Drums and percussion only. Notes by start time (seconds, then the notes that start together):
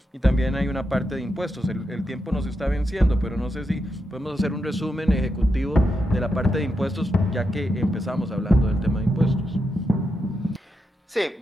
0.25 taiko, taiko high
0.47 taiko high
0.61 taiko high
0.81 taiko high
0.94 taiko high
1.16 taiko high
1.29 taiko high
1.50 taiko high
1.64 taiko high
1.85 taiko high
1.98 taiko high
2.18 taiko high
2.31 taiko, taiko high
2.54 taiko high
2.66 taiko, taiko high
2.88 taiko high
3.01 taiko, taiko high
3.22 taiko high
3.36 taiko high
3.57 taiko high
3.70 taiko high
3.91 taiko high
4.25 taiko high
4.39 taiko high
4.60 taiko high
4.74 taiko high
4.95 taiko high
5.08 taiko, taiko high
5.29 taiko high
5.42 taiko, taiko high
5.64 taiko high
5.76 taiko, taiko low-mid, taiko high
6.10 taiko low-mid, taiko high
6.32 taiko low-mid, taiko high
6.45 taiko low-mid, taiko high
6.81 taiko high
7.01 taiko high
7.14 taiko low-mid, taiko high
7.49 taiko high
7.70 taiko high
7.83 taiko high
8.17 taiko high
8.38 taiko high
8.51 taiko, taiko mid, taiko high
8.86 taiko mid, taiko high
9.07 taiko mid, taiko high
9.21 taiko mid, taiko high
9.55 taiko high
9.76 taiko high
9.90 taiko mid, taiko high
10.24 taiko high
10.45 taiko high